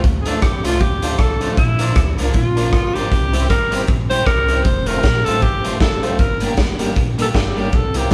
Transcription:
0.04 upright bass D2, kick, closed hi-hat
0.22 tonewheel organ D4, alto saxophone G#4, closed hi-hat
0.26 clean electric guitar F3 A3 D4 F4, tonewheel organ F4 A4 D5, alto saxophone A4
0.42 upright bass F2, alto saxophone G4, kick, cross-stick, closed hi-hat
0.63 upright bass C2, clean electric guitar F3 A3 D4 F4, tonewheel organ D4 F4 A4 D5, alto saxophone F4, closed hi-hat
0.80 upright bass D2, alto saxophone G4, kick, closed hi-hat
1.02 clean electric guitar F3 A3 D4 F4, tonewheel organ D4 F4 A4 D5, closed hi-hat
1.19 upright bass C2, tonewheel organ A4 D5, alto saxophone A4, kick, cross-stick, closed hi-hat
1.40 clean electric guitar F3 A3 D4 F4, tonewheel organ D4 F4 A4 D5, closed hi-hat
1.57 upright bass A#1, alto saxophone E4, kick, closed hi-hat
1.78 clean electric guitar F3 A#3 D4 F4, tonewheel organ D4 F4 A#4 D5, closed hi-hat
1.95 upright bass D2, kick, cross-stick, closed hi-hat
2.17 upright bass C2, clean electric guitar F3 A#3, tonewheel organ D4 F4 A#4 D5, closed hi-hat
2.21 clean electric guitar D4 F4
2.33 upright bass A#1, alto saxophone F4, kick, closed hi-hat
2.56 clean electric guitar F3 A#3 D4 F4, tonewheel organ D4 F4 A#4 D5, closed hi-hat
2.73 upright bass G1, kick, cross-stick, closed hi-hat
2.94 clean electric guitar F3 A#3 D4 F4, tonewheel organ D4 F4 A#4 D5, alto saxophone G4, closed hi-hat
3.12 upright bass C2, kick, closed hi-hat
3.33 clean electric guitar G3 C4 E4 G4, tonewheel organ C4 E4 G4 C5, closed hi-hat
3.50 upright bass G1, alto saxophone A#4, kick, cross-stick, closed hi-hat
3.71 clean electric guitar G3 C4 E4 G4, tonewheel organ C4 E4 G4 C5, closed hi-hat
3.87 upright bass A#1, kick, closed hi-hat
4.10 clean electric guitar G3 C4 E4 G4, tonewheel organ C4 E4 G4 C5, alto saxophone C5, closed hi-hat
4.26 upright bass C2, alto saxophone A#4, kick, cross-stick, closed hi-hat
4.48 clean electric guitar G3 C4 E4 G4, tonewheel organ C4 E4 G4 C5, closed hi-hat
4.64 upright bass F1, alto saxophone C5, kick, closed hi-hat
4.86 clean electric guitar F3 A3 C4 F4, tonewheel organ C4 F4 A4 C5, alto saxophone A#4, closed hi-hat
5.03 upright bass A#1, kick, snare, closed hi-hat
5.25 upright bass A1, clean electric guitar F3 A3 C4 F4, tonewheel organ C4 F4 A4 C5, alto saxophone A4, closed hi-hat
5.42 upright bass G1, alto saxophone G4, kick, closed hi-hat
5.63 clean electric guitar F3 A3 C4 F4, tonewheel organ C4 F4 A4 C5, closed hi-hat
5.80 upright bass F1, alto saxophone A4, kick, snare, closed hi-hat
6.02 upright bass C2, clean electric guitar F3 A3 C4 F4, tonewheel organ C4 F4 A4 C5, closed hi-hat
6.19 upright bass G1, alto saxophone A#4, kick, closed hi-hat
6.40 clean electric guitar G3 A#3 D4 G4, tonewheel organ A#3 D4 G4 A#4, closed hi-hat
6.57 upright bass F1, kick, snare, closed hi-hat
6.79 upright bass G1, clean electric guitar G3 A#3 D4 G4, tonewheel organ A#3 D4 G4 A#4, closed hi-hat
6.96 upright bass A#1, kick, closed hi-hat
7.18 clean electric guitar G3 A#3 D4 G4, tonewheel organ A#3 D4 G4 A#4, alto saxophone A4, closed hi-hat
7.34 upright bass G1, alto saxophone G4, tonewheel organ A#4, muted clean electric guitar stroke, kick, snare, closed hi-hat
7.55 clean electric guitar G3 A#3 D4 G4, tonewheel organ A#3 D4 G4 A#4, open hi-hat
7.72 upright bass C2, alto saxophone A4, kick, closed hi-hat
7.94 clean electric guitar E3 A#3 C4 G4, tonewheel organ C4 E4 G4 A#4, alto saxophone G4, closed hi-hat
8.11 closed hi-hat

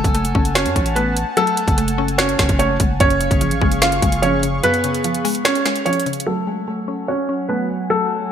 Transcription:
Already playing: synth pluck F#3 G#3, felt piano A3 A4, analog synth pad F#5 G#5 A5
0.04 808-style bass F#1, kick, closed hi-hat
0.15 synth pluck A3, closed hi-hat
0.25 closed hi-hat
0.35 808-style bass F#1, synth pluck C#4, kick
0.45 closed hi-hat
0.55 felt piano C#4 C#5, synth pluck F#4, finger snap, snare, closed hi-hat
0.66 808-style bass F#2, closed hi-hat
0.76 808-style bass A1, synth pluck C#4, kick, closed hi-hat
0.86 closed hi-hat
0.95 synth pluck A3, felt piano B3 B4, closed hi-hat
1.17 closed hi-hat
1.37 synth pluck F#3, felt piano A3 A4, closed hi-hat
1.47 closed hi-hat
1.57 closed hi-hat
1.68 808-style bass F#1, kick, closed hi-hat
1.78 synth pluck A3, closed hi-hat
1.88 closed hi-hat
1.98 synth pluck C#4
2.08 closed hi-hat
2.18 felt piano C#4 C#5, synth pluck F#4, finger snap, snare, closed hi-hat
2.29 closed hi-hat
2.39 808-style bass F#1, synth pluck C#4, finger snap, kick, snare, closed hi-hat
2.49 808-style bass F#1, kick, closed hi-hat
2.59 synth pluck A3, felt piano C#4 C#5, closed hi-hat
2.80 808-style bass F#1, synth pluck G#3, kick, closed hi-hat
3.00 808-style bass F#1, synth pluck F#2, felt piano C#4 C#5, analog synth pad G#4 F5 C#6, kick, closed hi-hat
3.10 closed hi-hat
3.21 synth pluck C#3, closed hi-hat
3.31 808-style bass F#1, kick, closed hi-hat
3.41 synth pluck F3, closed hi-hat
3.51 808-style bass A1, closed hi-hat
3.61 808-style bass F#1, synth pluck G#3, kick
3.72 closed hi-hat
3.82 synth pluck C#4, felt piano F4 F5, finger snap, snare, closed hi-hat
3.92 closed hi-hat
4.02 808-style bass F#1, synth pluck G#3, kick, closed hi-hat
4.12 closed hi-hat
4.22 synth pluck F3, felt piano C#4 C#5, closed hi-hat
4.43 synth pluck C#3, closed hi-hat
4.63 synth pluck F#2, felt piano B3 B4, closed hi-hat
4.74 closed hi-hat
4.84 synth pluck C#3, closed hi-hat
4.95 closed hi-hat
5.04 synth pluck F3, closed hi-hat
5.14 closed hi-hat
5.25 synth pluck G#3, open hi-hat
5.35 closed hi-hat
5.45 synth pluck C#4, felt piano C#4 C#5, finger snap, snare, closed hi-hat
5.55 closed hi-hat
5.66 synth pluck G#3, finger snap, snare, closed hi-hat
5.76 closed hi-hat
5.86 synth pluck F3, felt piano C#4 C#5, closed hi-hat
5.93 closed hi-hat
6.00 closed hi-hat
6.06 synth pluck C#3, closed hi-hat
6.13 closed hi-hat
6.20 closed hi-hat
6.27 analog synth pad F#3 F#5 G#5, synth pluck F#3, felt piano A3 A4
6.47 synth pluck G#3
6.68 synth pluck A3
6.88 synth pluck C#4
7.08 felt piano C#4 C#5, synth pluck F#4
7.29 synth pluck C#4
7.49 synth pluck A3, felt piano B3 B4
7.90 synth pluck F#3, felt piano A3 A4

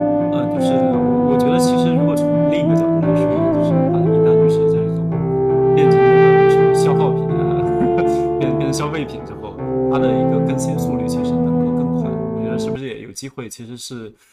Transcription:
Already playing: harp A1 F3 A3 B3, french horn D4
0.20 harp F3 B3
0.56 harp F3 B3, french horn C4
0.91 harp G#1, french horn B3
1.28 harp E3 B3
1.64 harp E3 B3
1.98 harp E3 B3, french horn D4
2.33 harp E3 B3
2.66 harp E3 B3, french horn E4
3.02 harp A1, french horn D4
3.36 harp E3 C4 E4, french horn E4
3.53 french horn D4
3.70 harp E3 C4 E4, french horn C4
3.89 french horn F4
4.05 harp E3 C4 E4, french horn A4
4.39 harp E3 C4
4.44 harp E4
4.76 harp E3 C4 E4
5.12 harp C2, french horn G4
5.49 harp E3 A3 E4
5.86 harp E3 A3 E4
6.22 harp E3 A3 E4
6.58 harp E3 A3 E4
6.93 harp E3 A3 E4
7.29 harp D2, french horn F4
7.66 harp A3 D4
8.05 harp A3 D4
8.41 harp D2, french horn E4
8.81 harp G#3 B3 E4
9.19 harp G#3 B3 E4
9.58 harp C2, french horn C4
9.98 harp E3 A3 E4
10.37 harp E3 A3 E4
10.75 harp E2, french horn B3
11.16 harp E3 G#3 D4
11.59 harp E3 G#3 D4
12.02 harp A1, french horn A3
12.49 harp E3 A3 C4

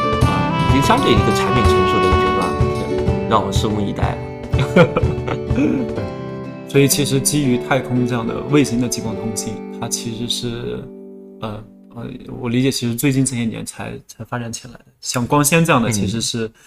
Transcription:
Already playing: trombone D5
0.02 steel-string acoustic guitar D4 A4 C5
0.13 cajon slap
0.21 steel-string acoustic guitar C3 E3 G3 C4 E4 C5, trombone D4, cajon bass, tambourine
0.51 trombone E4, cajon slap
0.59 cajon slap, tambourine
0.68 steel-string acoustic guitar G3 C4 E4 C5, cajon bass
0.83 cajon slap, tambourine
0.97 steel-string acoustic guitar G3 C4 E4 C5, trombone F#4, tambourine
1.07 tambourine
1.16 steel-string acoustic guitar G3 C4 E4 C5, trombone G4, cajon bass
1.31 cajon slap, tambourine
1.47 trombone F#4
1.56 cajon slap
1.64 steel-string acoustic guitar D3 A3 D4 F#4 A4, cajon bass, cajon slap, tambourine
1.79 cajon slap
1.95 cajon slap
2.03 cajon slap, tambourine
2.11 steel-string acoustic guitar A3 D4 F#4 A4, cajon bass, cajon slap
2.26 cajon slap, tambourine
2.40 steel-string acoustic guitar D4 F#4 A4, tambourine
2.59 steel-string acoustic guitar A3 D4 F#4 A4, cajon bass, tambourine
2.75 tambourine
2.88 steel-string acoustic guitar D4 F#4 A4, tambourine
2.98 cajon slap
3.06 steel-string acoustic guitar G3 B3 D4 G4 A4, cajon bass
3.23 cajon slap
3.38 cajon slap
3.55 steel-string acoustic guitar B3 D4 G4 A4, cajon bass
3.70 cajon slap
4.02 steel-string acoustic guitar B3 D4 G4 A4, cajon bass
4.18 cajon slap
4.43 cajon slap
4.51 steel-string acoustic guitar D3 A3 D4 F#4 A4, cajon bass
4.69 cajon slap
4.84 cajon slap
4.99 steel-string acoustic guitar A3 D4 F#4 A4
5.03 cajon bass
5.18 cajon slap
5.28 steel-string acoustic guitar D4 F#4 A4
5.47 steel-string acoustic guitar A3 D4 F#4 A4, cajon bass
5.64 cajon slap
5.77 steel-string acoustic guitar D4 F#4 A4
5.89 cajon slap
5.95 steel-string acoustic guitar C3 E3 G3 C4 E4 C5
6.44 steel-string acoustic guitar G3 C4 E4 C5
6.74 steel-string acoustic guitar G3 C4 E4 C5
6.92 steel-string acoustic guitar G3 C4 E4 C5
7.42 steel-string acoustic guitar D3 A3 E4 F#4 A4
7.95 steel-string acoustic guitar A3 E4 F#4 A4
8.27 steel-string acoustic guitar E4 F#4 A4
8.49 steel-string acoustic guitar A3 E4 F#4 A4
8.82 steel-string acoustic guitar E4 F#4 A4
9.00 steel-string acoustic guitar G3
9.04 steel-string acoustic guitar B3
9.08 steel-string acoustic guitar D4 G4
9.15 steel-string acoustic guitar A4

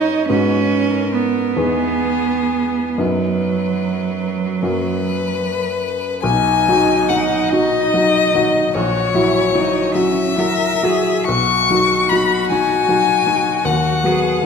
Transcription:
Already playing: grand piano G2 C#4 D#4 A#4, cello D#4, violin C#5
0.28 grand piano G#2 B3 D#4 F#4, cello C#4, violin B4
0.91 violin A#4
1.14 cello B3
1.57 grand piano E2 B3 D#4 G#4, violin G#4
2.98 grand piano F#2 B3 D#4 F#4, cello F#3, violin B4
4.62 grand piano F#2 A#3 C#4 F#4, violin B4
6.23 grand piano B1, cello D#4, violin G#5
6.68 grand piano F#3 D#4 F#4
7.09 grand piano F#3 D#4 F#4, violin F#5
7.49 grand piano F#3 D#4 F#4, violin D#5
7.94 grand piano F#3 D#4 F#4
8.35 grand piano F#3 D#4 F#4
8.74 grand piano A#1, cello F#4, violin C#5
9.14 grand piano F#3 E4 F#4, cello E4
9.55 grand piano F#3 E4 F#4, cello D#4
9.94 grand piano F#3 E4 F#4, cello C#4, violin E5
10.38 grand piano F#3 E4 F#4, cello A#4
10.83 grand piano F#3 E4 F#4, cello G#4
11.27 grand piano B1, cello F#4, violin C#6
11.70 grand piano F#3 D#4 F#4
12.10 grand piano F#3 D#4 F#4, violin B5
12.50 grand piano F#3 D#4 F#4, violin G#5
12.88 grand piano F#3 D#4 F#4
13.26 grand piano F#3 D#4 F#4
13.65 grand piano D#2, cello F#4, violin F#5
14.04 grand piano F#3 B3 F#4, cello G#4

